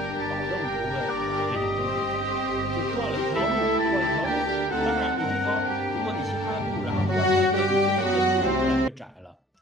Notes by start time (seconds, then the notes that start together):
Already playing: G1 G2 A#3 D4 G4 A#4 G5
0.19 G1 G4 A5
0.41 D4 G4 A#4
0.64 G1 A#4 G5
0.87 D4 G4 A#4
1.09 G1 D5
1.32 D4 G4 A#4
1.55 G1 G2 C4 G4 D#5
1.77 C4 G4 C5
2.00 G1
2.23 C4 G4 C5
2.45 G1
2.67 C4 G4 C5
2.90 G1 A#4
3.11 C4 G4 C5
3.34 C#2 A3 E4 G4 A4 E5
3.56 E4 G4 A4
3.79 C#2 E4 A5
4.01 E4 G4 A4
4.23 D2 D3 A#3 D4 G4 A#4 G5
4.47 D4 G4 A#4
4.71 D2 C4 D#4 A4 F#5
4.94 C4 D#4 A4
5.17 G2 D4 A#4 F#5
5.26 G2
5.34 G2
5.42 G2 A#3 D4 A#4
5.49 G2
5.57 G2
5.65 G2 G4 G5
5.73 G2
5.81 G2
5.88 G2 A#3 D4 A#4
5.96 G2
6.04 G2
6.12 G2 A#3 A4
6.20 G2
6.28 G2
6.36 G2 A#3 D4 A#4
6.44 G2
6.51 G2
6.59 G2 G4
6.67 G2
6.75 G2
6.83 G2 A#3 D4 A#4
6.91 G2
6.98 G2
7.08 F#2 F#3 F#4 F#5
7.53 G2 G3 G4 G5
7.98 F#2 F#3 B3 F#4 F#5
8.43 C2 C3 A3 C4 C5